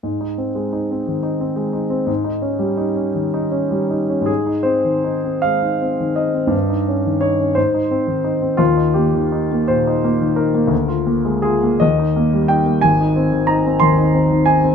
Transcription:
\new Staff \with { instrumentName = "Grand piano" } { \time 6/8 \key aes \major \tempo 4. = 58 << { r2. | r2. | aes'8 c''4 f''4 ees''8~ | ees''4 des''8 c''4. |
f'8 g'4 c''4 bes'8~ | bes'4 aes'8 ees''4 g''8 | aes''4 bes''8 c'''4 aes''8 | } \\ { aes,16 ees'16 c'16 aes16 ees'16 c'16 ees16 ees'16 c'16 aes16 ees'16 c'16 | aes,16 ees'16 des'16 g16 ees'16 des'16 ees16 ees'16 des'16 g16 ees'16 des'16 | aes,16 ees'16 c'16 ees16 ees'16 c'16 aes16 ees'16 c'16 ees16 ees'16 c'16 | g,16 ees'16 des'16 ees16 ees'16 des'16 aes,16 ees'16 c'16 ees16 ees'16 c'16 |
ees,16 ees'16 bes16 ees16 ees'16 bes16 bes,16 ees'16 bes16 ees16 ees'16 bes16 | d,16 f'16 bes16 aes16 f'16 bes16 ees,16 ees'16 bes16 g16 ees'16 bes16 | aes,,16 ees'16 c'16 ees16 ees'16 c'16 ees,16 ees'16 c'16 ees16 ees'16 c'16 | } >> }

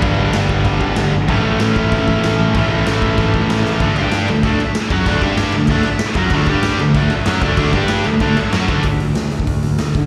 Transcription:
<<
  \new Staff \with { instrumentName = "Distorted electric guitar" } { \time 4/4 \key a \mixolydian \tempo 4 = 191 <g, d g>2.~ <g, d g>8 r8 | <a, e a>1 | <a, e a>1 | \key d \major <d a d'>8 <g d' g'>4 <d a>8 <d a d'>8 r4 <fis cis' fis'>8 |
<d a d'>8 <g d' g'>4 <d a>8 <d a d'>8 r4 <fis cis' fis'>8 | <d a d'>8 <g d' g'>4 <d a>8 <d a d'>8 r8 <fis cis' fis'>8 <d a d'>8 | <d a d'>8 <g d' g'>4 <d a>8 <d a d'>8 r8 <fis cis' fis'>8 <d a d'>8 | r1 | }
  \new Staff \with { instrumentName = "Distorted electric guitar" } { \time 4/4 \key a \mixolydian <g, d g b d'>2.~ <g, d g b d'>8 r8 | <a, e a cis' e'>1 | <a, e a cis' e'>1 | \key d \major <d a d'>8 <g d' g'>4 <d a>8 <d a d'>8 r4 <fis cis' fis'>8 |
<d a d'>8 <g d' g'>4 <d a>8 <d a d'>8 r4 <fis cis' fis'>8 | <d a d'>8 <g d' g'>4 <d a>8 <d a d'>8 r8 <fis cis' fis'>8 <d a d'>8 | <d a d'>8 <g d' g'>4 <d a>8 <d a d'>8 r8 <fis cis' fis'>8 <d a d'>8 | r1 | }
  \new Staff \with { instrumentName = "Distorted electric guitar" } { \time 4/4 \key a \mixolydian <g, d g>2.~ <g, d g>8 r8 | <a, e a>1 | <a, e a>1 | \key d \major <d a d'>8 <g d' g'>4 <d a>8 <d a d'>8 r4 <fis cis' fis'>8 |
<d a d'>8 <g d' g'>4 <d a>8 <d a d'>8 r4 <fis cis' fis'>8 | <d a d'>8 <g d' g'>4 <d a>8 <d a d'>8 r8 <fis cis' fis'>8 <d a d'>8 | <d a d'>8 <g d' g'>4 <d a>8 <d a d'>8 r8 <fis cis' fis'>8 <d a d'>8 | r1 | }
  \new Staff \with { instrumentName = "Picked electric bass" } { \clef bass \time 4/4 \key a \mixolydian g,,8 g,,8 g,,4 g,,8 g,,8 g,,8 g,,8 | a,,8 a,,8 a,,4 a,,8 a,,8 a,,8 a,,8 | a,,8 a,,8 a,,4 a,,8 a,,8 a,,8 a,,8 | \key d \major d,8 g,4 d,8 d,8 r4 fis,8 |
d,8 g,4 d,8 d,8 r4 fis,8 | d,8 g,4 d,8 d,8 r8 fis,8 d,8 | d,8 g,4 d,8 d,8 r8 fis,8 d,8 | d,8 d,8 d,8 d,8 d,8 d,8 d,8 d8 | }
  \new DrumStaff \with { instrumentName = "Drums" } \drummode { \time 4/4 <cymc bd>4 <cymc sn>8 bd8 <cymc bd>8 bd8 <cymc sn>4 | <cymc bd>4 <cymc sn>8 bd8 <cymc bd>8 bd8 <cymc sn>4 | <cymc bd>4 <cymc sn>8 bd8 <cymc bd>8 bd8 <cymc sn>8 sn8 | <cymc bd>8 cymc8 <cymc sn>8 cymc8 <cymc bd>8 cymc8 <cymc sn>8 <cymc bd>8 |
<cymc bd>8 <cymc bd>8 <cymc sn>8 cymc8 <cymc bd>8 cymc8 <cymc sn>8 <cymc bd>8 | <cymc bd>8 <cymc bd>8 <cymc sn>8 cymc8 <cymc bd>8 cymc8 <cymc sn>8 <cymc bd>8 | <cymc bd>8 <cymc bd>8 <cymc sn>8 cymc8 <cymc bd>8 cymc8 <cymc sn>8 <cymc bd>8 | <hho bd>8 hho8 <hho sn>8 hho16 bd16 <hho bd>8 hho8 <hho sn>8 <hho bd>8 | }
>>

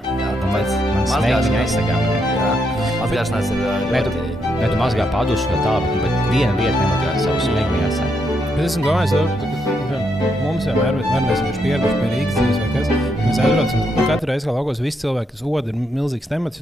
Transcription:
<<
  \new Staff \with { instrumentName = "Violin section" } { \time 2/4 \key c \major \tempo 4 = 110 g''16 e''8 f''16 g''8 a''8 | g''16 f''8 e''16 f''4 | g''16 a''8 g''16 f''8 c''8 | d''4. r8 |
\key g \major g''16 e''8 fis''16 g''8 a''8 | a''16 fis''8 g''16 a''8 b''8 | g''16 a''8 g''16 fis''16 e''8 e''16 | d''4. r8 |
b''16 a''8 g''16 fis''4 | e''4. r8 | a''16 g''8 fis''16 e''4 | d''4. r8 |
fis''4. c'''8 | }
  \new Staff \with { instrumentName = "Violin section" } { \time 2/4 \key c \major << { c''2 | c''4 c''8 d''8 | c''4 c''4 | b'4. r8 |
\key g \major b'4 c''4 | a'4 b'4 | g'2 | g'4 a'16 fis'8 g'16 |
r8 b'16 r8. b'16 r16 | r8 c''16 r8. c''16 r16 | r8 c''16 r8. c''16 r16 | r8 b'16 r8. b'16 r16 |
r8 c''16 r8. c''16 r16 | } \\ { g'2 | f'4 a'4 | e'4 f'4 | g'4. r8 |
g'4 e'4 | fis'4 fis'4 | e'4 a'4 | g'4 r4 |
r8 b'16 r8. b'16 r16 | r8 a'16 r8. a'16 r16 | r8 a'16 r8. a'16 r16 | r8 g'16 r8. g'16 r16 |
r8 fis'16 r8. fis'16 r16 | } >> }
  \new Staff \with { instrumentName = "Viola section" } { \time 2/4 \key c \major << { e'4 d'4 | c'4 c'4~ | c'2 | d'4. r8 |
\key g \major e'4 e'4 | d'4 d'4 | e'4 e'4 | d'4 fis'8 r8 |
r8 d'16 r8. d'16 r16 | r8 c'16 r8. c'16 r16 | r8 d'16 r8. d'16 r16 | r8 d'16 r8. d'16 r16 |
r8 c'16 r8. c'16 r16 | } \\ { g2 | a4 c'4~ | c'4 c'4 | b4. r8 |
g2 | fis4 g4 | g4 a4 | b4 a8 r8 |
r8 g16 r8. g16 r16 | r8 a16 r8. a16 r16 | r8 a16 r8. a16 r16 | r8 b16 r8. b16 r16 |
r8 a16 r8. a16 r16 | } >> }
  \new Staff \with { instrumentName = "Cello section" } { \clef bass \time 2/4 \key c \major c4 c,4 | c4 a,4 | c4 a,4 | g,4 f,4 |
\key g \major e,4 c4 | d4 b,4 | c4 cis4 | d4 d4 |
g,4 d,4 | g,4 g,4 | fis,4 fis,4 | g,4 d,4 |
a,4 a,4 | }
  \new Staff \with { instrumentName = "Double bass section" } { \clef bass \time 2/4 \key c \major c,4 c,4 | c,4 a,,4 | c,4 a,,4 | g,,4 f,,4 |
\key g \major e,,4 c,4 | d,4 b,,4 | c,4 cis,4 | d,4 d,4 |
g,,4 d,4 | g,,4 g,,4 | fis,,4 fis,,4 | g,,4 d,4 |
a,,4 a,,4 | }
>>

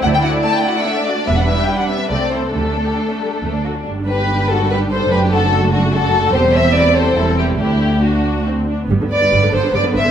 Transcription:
<<
  \new Staff \with { instrumentName = "Violin section" } { \time 3/4 \key g \major \tempo 4 = 144 fis''16 g''16 fis''8 a''16 g''16 fis''8 e''8 d''8 | e''16 fis''16 e''8 g''16 fis''16 e''8 d''8 c''8 | a'2~ a'8 r8 | r8 g'4 fis'8 g'8 a'8 |
g'8 fis'4 d'8 fis'4 | g'8 c''8 b'8 a'8 e'8 e'8 | e'4 d'4 r4 | r8 b'4 a'8 b'8 c''8 | }
  \new Staff \with { instrumentName = "Violin section" } { \time 3/4 \key g \major << { d''2. | b'2 a'4~ | a'2~ a'8 r8 | r8 b'4 a'8 b'8 c''8 |
b'8 a'4 fis'8 a'4 | c''8 e''8 d''8 c''8 a'8 g'8 | g'4 fis'4 r4 | r8 d''4 c''8 d''8 e''8 | } \\ { a16 d'16 fis'16 d'16 a16 d'16 fis'16 d'16 a16 d'16 fis'16 d'16 | b16 d'16 e'16 g'16 e'16 d'16 b16 d'16 a16 c'16 e'16 c'16 | g16 a16 d'16 g'16 d'16 a16 g16 a16 a16 d'16 fis'16 d'16 | r2. |
r2. | r2. | r2. | r2. | } >> }
  \new Staff \with { instrumentName = "Viola section" } { \time 3/4 \key g \major << { e'2 d'4~ | d'2 c'4 | d'2~ d'8 r8 | d'2.~ |
d'2. | c'2 c'4 | d'4 d'4 c'8 d'8 | b2. | } \\ { a2. | g2 a4~ | a2~ a8 r8 | g2. |
a2. | g2 g4 | a4 r2 | g16 d16 r16 d16 g16 d16 d16 d16 g16 d16 d16 d16 | } >> }
  \new Staff \with { instrumentName = "Cello section" } { \clef bass \time 3/4 \key g \major d,8. r2 r16 | e,8. r4 r16 c,8. r16 | d,8. r4 r16 d,8. r16 | g,2. |
fis,2. | e,2 e,4 | d,2~ d,8 r8 | g,16 g,16 r16 g,16 g,16 g,16 g,16 g,16 g,16 g,16 g,16 g,16 | }
  \new Staff \with { instrumentName = "Double bass section" } { \clef bass \time 3/4 \key g \major d,4 r2 | e,,4 r4 c,4 | d,4 r4 d,4 | g,,2. |
fis,,2. | e,,2 e,,4 | d,2~ d,8 r8 | g,,16 r8. g,,16 r16 g,,16 r16 g,,16 r16 g,,16 r16 | }
>>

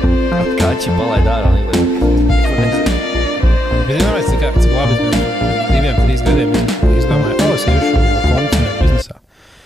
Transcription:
<<
  \new Staff \with { instrumentName = "Violin" } { \time 4/4 \key bes \major \tempo 4 = 106 c''4 a'2~ a'8 r8 | f''16 ees''8. d''4 c''4 bes'4 | d''4 f''2~ f''8 r8 | c''4 d''8 f''8 f''8. d''8. c''8 | }
  \new Staff \with { instrumentName = "FM electric piano" } { \time 4/4 \key bes \major <c' f' a'>8 r16 <c' f' a'>4 r4 r16 <c' f' a'>8 <d' f' bes'>8~ | <d' f' bes'>8 r16 <d' f' bes'>4 r4 r16 <d' f' bes'>8 r8 | <d' f' bes'>8 r16 <d' f' bes'>4 r4 r16 <d' f' bes'>8 r8 | <d' f' a'>8 r16 <d' f' g'>8 r8 <d' f' a'>4 r4 r16 | }
  \new Staff \with { instrumentName = "Analog synth bass" } { \clef bass \time 4/4 \key bes \major f,16 r16 f16 r16 f,16 r16 f,16 r16 f,16 r16 f,16 r16 f,16 r16 bes,,8~ | bes,,16 r16 bes,16 r16 bes,,16 r16 bes,,16 r16 bes,,16 r16 bes,,16 r16 bes,,16 r16 bes,,16 r16 | bes,,16 r16 bes,16 r16 bes,,16 r16 bes,,16 r16 bes,,16 r16 bes,,16 r16 bes,,16 r16 bes,,16 r16 | d,16 r16 d16 r16 d,16 r16 d,16 r16 d,16 r16 d,16 r16 d,16 r16 d,16 r16 | }
  \new DrumStaff \with { instrumentName = "Drums" } \drummode { \time 4/4 bd4 sn4 bd8 bd8 sn4 | bd4 sn4 bd4 sn8 bd8 | bd4 sn4 bd8 bd8 sn8 sn16 sn16 | bd4 sn4 bd4 sn8 bd8 | }
>>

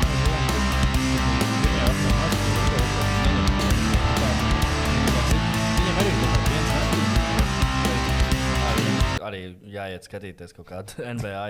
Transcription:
<<
  \new Staff \with { instrumentName = "Distorted electric guitar" } { \clef bass \time 4/4 \key c \lydian \tempo 4 = 130 <c g c'>8 <c g c'>8 <c g c'>8 <c g c'>8 <c g c'>8 <c g c'>8 <c g c'>8 <c g c'>8 | <g, d g>8 <g, d g>8 <g, d g>8 <g, d g>8 <g, d g>8 <g, d g>8 <g, d g>8 <g, d g>8 | <d, a, d>8 <d, a, d>8 <d, a, d>8 <d, a, d>8 <d, a, d>8 <d, a, d>8 <d, a, d>8 <a, e a>8 | <a, e a>8 <a, e a>8 <a, e a>8 <a, e a>8 <a, e a>8 <a, e a>8 <a, e a>8 <a, e a>8 |
<c g c'>8 <c g c'>8 <c g c'>8 <c g c'>8 <c g c'>8 <c g c'>8 <c g c'>8 <c g c'>8 | }
  \new Staff \with { instrumentName = "Picked electric bass" } { \clef bass \time 4/4 \key c \lydian c,8 c,8 c,8 c,8 c,8 c,8 a,8 c,8 | g,,8 g,,8 g,,8 g,,8 g,,8 g,,8 e,8 c,8 | d,,8 d,,8 d,,8 d,,8 d,,8 d,,8 c,8 a,,8 | a,,8 a,,8 a,,8 a,,8 a,,8 a,,8 g,8 a,,8 |
c,8 c,8 c,8 c,8 c,8 c,8 a,8 fis,,8 | }
  \new DrumStaff \with { instrumentName = "Drums" } \drummode { \time 4/4 <cymc bd>8 <cymc bd>8 <cymc sn>8 cymc16 bd16 <cymc bd>8 cymc8 <cymc sn>8 <cymc bd>8 | <cymc bd>8 <cymc bd>8 <cymc sn>8 cymc16 bd16 <cymc bd>8 cymc16 sn16 bd8 bd16 sn16 | <cymc bd>8 <cymc bd>8 <cymc sn>8 cymc16 bd16 <cymc bd>8 cymc8 <cymc sn>8 <cymc bd>8 | cymc8 <cymc bd>8 <cymc sn>8 cymc16 bd16 <cymc bd>8 cymc16 sn16 <cymc sn>8 <cymc bd>8 |
<cymc bd>8 <cymc bd>8 <cymc sn>8 cymc16 bd16 <cymc bd>8 cymc16 sn16 <cymc sn>8 <cymc bd>8 | }
>>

